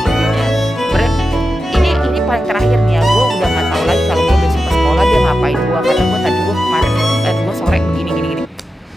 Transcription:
0.04 A1 A2 E3 B3 C#4 E4 A4 B4 C#5 D#5 F#5
0.28 C#5 E5
0.32 B3 C#4 E4 E5
0.46 E3 B3 C#4 E4 A4 C#5
0.74 B3 C#4 E4 B4
0.89 E1 A2 E3 B3 C#4 E4 A4 C#5
1.16 B3 C#4 E4 F#4
1.31 E3 B3 C#4 E4 A4 C#5
1.60 B3 C#4 E4 F#4
1.73 D2 D3 A3 D4 F#4 A4 C#5 D5 E5
1.95 D5
2.00 A3 D4 F#4 F#5
2.15 D3 A3 D4 F#4 A4 D5
2.45 A3 D4 F#4
2.58 A1 D3 A3 D4 F#4 A4 D5
2.88 A3 D4 F#4
3.00 D3 A3 D4 F#4 A4 D5 B5
3.29 A3 D4 F#4 A5
3.42 E2 B2 E3 G#3 B3 E4 G#4 A4 B4 F#5
3.63 G#4
3.70 E3 G#3 B3 E4 E5
3.85 E2 E3 G#3 B3 E4 G#4 B4 C#5
4.13 E3 G#3 B3 E4 B4
4.26 D2 E2 B2 E3 G#3 B3 E4 G4 G#4 B4
4.55 E3 G#3 B3 E4 F#4
4.69 C#2 E3 G#3 B3 E4 G#4 B4
4.98 E3 G#3 B3 E4 B4
5.13 B1 B2 F#3 B3 D#4 F#4 B4
5.40 B3 D#4 F#4
5.55 F#3 B3 D#4 F#4 G#4 B4 D#5
5.80 F#4
5.84 B3 D#4 C#5
5.97 F#2 B2 F#3 B3 D#4 F#4 B4 F#5
6.25 B3 D#4 F#4 A5
6.38 F#3 B3 D#4 F#4 B4
6.54 B5
6.66 B3 D#4 F#4
6.81 A1 A2 E3 B3 C#4 E4 A4 B4 C#5 D#5 C#6
6.97 C#6
7.03 C#5 E5
7.10 B3 C#4 E4
7.24 E3 B3 C#4 E4 A4 C#5
7.51 B3 C#4 E4
7.65 E2 A2 E3 B3 C#4 E4 A4 C#5
7.93 B3 C#4 E4
8.08 E3 B3 C#4 E4 A4 C#5
8.37 B3 C#4 E4

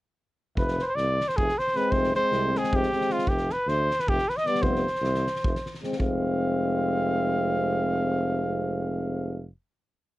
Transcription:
0.56 F1 B4, kick
0.68 snare
0.79 C5, snare
0.85 B4 C5
0.95 C2 D5, snare
1.21 snare
1.28 C5, snare
1.37 F1 G#4, kick
1.49 snare
1.59 C5, snare
1.67 snare
1.75 G#3 C4 B4, snare
1.91 F1 C5, kick
2.04 snare
2.14 G#3 C4 C5, snare
2.32 C2, snare
2.53 G#3 C4, snare
2.58 G#4
2.64 snare
2.72 F1 G4, kick
2.83 snare
2.92 G#3 C4, snare
3.01 snare
3.10 F4, snare
3.19 snare
3.27 F1 G4, kick
3.38 snare
3.50 B4, snare
3.67 D2 C5, snare
3.90 snare
3.99 B4, snare
4.07 F1 G4, kick
4.18 snare
4.29 B4, snare
4.37 D#5, snare
4.46 G3 B3 D5, snare
4.55 snare
4.62 F1 C5, kick
4.75 snare
4.87 snare
4.95 snare
5.02 C2, snare
5.15 snare
5.27 snare
5.36 snare
5.44 F1, kick
5.56 snare
5.66 snare
5.74 snare
5.82 G#3 C4, snare
5.92 snare
5.98 F1 G#3 C4 F5, kick

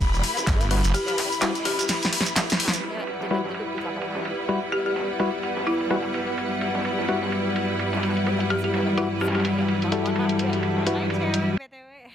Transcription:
Already playing: E1 E4 G4 B4 B5
0.00 kick, closed hi-hat, ride
0.13 E1, shekere
0.23 open hi-hat, ride
0.37 snare, closed hi-hat, shekere
0.47 G1, kick, snare, clap, closed hi-hat, ride, shekere
0.61 closed hi-hat, shekere
0.71 G3 E4 F#4 B4, open hi-hat, ride
0.84 F#1, closed hi-hat, shekere
0.94 G4, closed hi-hat, ride, shekere
1.07 G4, closed hi-hat, shekere
1.18 snare, clap, open hi-hat, ride
1.32 shekere
1.41 G3 E4 F#4 B4, snare, clap, closed hi-hat, ride, shekere
1.55 closed hi-hat, shekere
1.65 G4, snare, open hi-hat, ride
1.79 G4, snare, closed hi-hat, shekere
1.89 snare, closed hi-hat, ride, shekere
2.03 snare, closed hi-hat, shekere
2.13 open hi-hat, ride
2.21 snare
2.26 closed hi-hat, shekere
2.36 snare, clap, closed hi-hat, ride, shekere
2.50 snare, closed hi-hat, shekere
2.60 open hi-hat, ride
2.68 snare
2.73 closed hi-hat, shekere
2.83 G3 E4 F#4 B4, closed hi-hat, ride
2.91 G3 B4
2.97 snare, closed hi-hat
3.04 F#5, ride
3.21 snare
3.31 G3 E4 F#4 B4, ride
3.44 snare
3.54 ride
3.78 closed hi-hat, ride
4.02 ride
4.15 snare
4.25 closed hi-hat, ride
4.39 closed hi-hat
4.49 G3 E4 F#4 B4, ride
4.62 closed hi-hat
4.72 G4, closed hi-hat, ride
4.86 G4, closed hi-hat
4.96 snare, ride
5.19 G3 E4 F#4 B4, closed hi-hat, ride
5.43 ride
5.57 snare
5.67 E4, closed hi-hat, ride
5.81 ride
5.90 G3 E4 F#4 B4, ride
6.04 closed hi-hat
6.14 closed hi-hat, ride
6.28 closed hi-hat
6.38 ride
6.51 closed hi-hat
6.61 closed hi-hat, ride
6.75 snare, closed hi-hat
6.85 ride
6.99 snare
7.08 G3 E4 F#4 B4, closed hi-hat, ride
7.22 snare
7.32 ride
7.56 closed hi-hat, ride
7.79 ride
7.93 snare, closed hi-hat
8.03 closed hi-hat, ride
8.17 closed hi-hat
8.27 ride
8.40 closed hi-hat
8.50 G4, closed hi-hat, ride
8.64 G4, closed hi-hat
8.74 snare, ride
8.98 G3 E4 F#4 B4, closed hi-hat, ride
9.21 G4, snare, ride
9.28 snare, ride
9.35 G4, snare, ride
9.40 snare, ride
9.45 closed hi-hat, ride
9.58 ride
9.68 ride
9.82 closed hi-hat
9.92 G3 E4 F#4 A4, closed hi-hat, ride
10.06 closed hi-hat
10.16 ride
10.29 closed hi-hat
10.39 D5, closed hi-hat, ride
10.53 snare, closed hi-hat
10.63 ride
10.77 snare
10.86 G3 E4 F#4 B4, closed hi-hat, ride
11.00 snare
11.10 ride
11.34 closed hi-hat, ride

